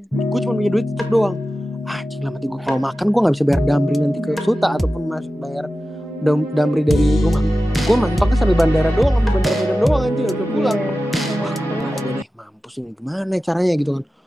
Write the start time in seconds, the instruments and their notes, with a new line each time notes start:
0.11 tine electric piano C#3 G#3 B3
0.16 tine electric piano E4 F#4 D#5
0.99 cross-stick
2.68 cross-stick
3.49 tine electric piano E3 B3 F#4, kick, closed hi-hat
3.55 tine electric piano G#4 D#5
3.95 closed hi-hat
4.37 cross-stick, closed hi-hat
4.80 kick, closed hi-hat
6.87 808-style bass G#1, tine electric piano G#2 G#3 D#4, string section D#3 F#3 G#3 B3 F#4, kick, closed hi-hat, crash
6.93 tine electric piano F#4 B4
7.33 closed hi-hat
7.75 snare, closed hi-hat
8.18 808-style bass G#1, kick, closed hi-hat
8.60 closed hi-hat
9.02 808-style bass G#1, kick
9.27 tine electric piano G#5, cross-stick
9.44 tine electric piano B4 D#5, snare, closed hi-hat
9.70 tine electric piano G#4 B4
9.83 tine electric piano C#3 G#3 D#4, 808-style bass C#3, string section C#3 E3 B3 C#4, kick, closed hi-hat
9.89 tine electric piano E4 B4
10.29 closed hi-hat
10.71 closed hi-hat
11.13 snare, closed hi-hat
11.56 closed hi-hat
11.98 closed hi-hat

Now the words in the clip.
gue cuma punya duit untuk doang. Anjing lah mati gue kalau makan gue nggak bisa bayar damri nanti ke Hmm. Suta ataupun masuk bayar dam- damri dari rumah gue mentoknya sampai bandara doang sampai bandara Medan doang anjing gak bisa pulang Iya. wah kelar gue nih mampus ini gimana ya caranya gitu kan